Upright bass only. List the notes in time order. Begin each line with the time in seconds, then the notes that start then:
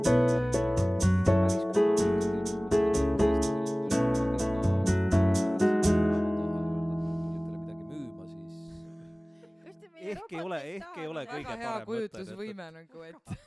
0.05 B1
0.77 F#2
1.02 F#2
1.26 F#2
1.98 F#1
2.71 C#2
2.95 C#2
3.19 C#2
3.92 B1
4.64 F#2
4.88 F#2
5.12 F#2
5.84 E2